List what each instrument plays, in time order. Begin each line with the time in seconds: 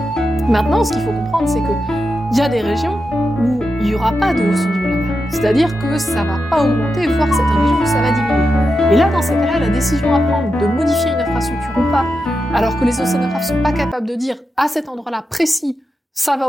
Already playing: double bass A1, flute A5
0.16 double bass D2, grand piano E4, flute F#5
0.40 flute G#5
0.66 grand piano D4, flute A5
0.90 double bass A1, grand piano E4, flute F#5
1.39 double bass B1, grand piano D4, flute A5
1.64 grand piano C#4
1.88 double bass A1, grand piano E4, flute G#5 B5
2.38 grand piano C#4, flute F#5 G#5
2.62 double bass E2, grand piano E4, flute G#5
3.11 double bass A1, grand piano D4
3.36 grand piano C#4
3.60 double bass B1, woodwind section D3 B3 A4, grand piano E4
4.10 grand piano D4
4.35 double bass F#2, grand piano E4
4.84 double bass B1, grand piano D4
5.09 grand piano C#4
5.33 double bass A1, woodwind section C#3 A3 G#4, grand piano E4
5.83 grand piano C#4
6.08 double bass E2, grand piano E4
6.57 double bass A1, grand piano D4
6.82 grand piano C#4
7.05 double bass D2, woodwind section D3 C#4 F#4, grand piano E4
7.30 flute B5 C#6
7.56 grand piano D4
7.80 double bass A1, grand piano E4, flute A5
8.17 flute G#5
8.29 double bass D2, grand piano D4, flute F#5
8.54 grand piano C#4
8.66 flute E5
8.78 double bass E2, woodwind section A3 E4, grand piano E4
9.05 flute D5 E5
9.29 grand piano D4, flute F#5
9.33 flute E5
9.54 double bass B1, grand piano E4, flute E5
9.60 flute D5
10.03 double bass E2, grand piano D4, flute E5
10.28 grand piano C#4
10.51 double bass E2, woodwind section D3 G#3 E4, grand piano B3, flute F#5
10.77 grand piano E4, flute E5
11.25 double bass B1, grand piano E4, flute G#5
11.74 double bass E2, grand piano D4, flute B5
12.00 grand piano E4
12.24 double bass B1, woodwind section B2 A3 D4, grand piano B3, flute A5
12.50 grand piano E4
12.97 double bass F#2, grand piano E4, flute F#5
13.31 flute E5
13.48 double bass B1, grand piano D4, flute D5
13.73 grand piano E4, flute B5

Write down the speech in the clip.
Maintenant, ce qu'il faut comprendre, c'est que il y a des régions où il y aura pas de hausse au niveau de la mer. C'est-à-dire que ça va pas augmenter, voire certaines régions où ça va diminuer. Et là, dans ces cas-là, la décision à prendre de modifier une infrastructure ou pas, alors que les océanographes sont pas capables de dire à cet endroit-là précis, ça va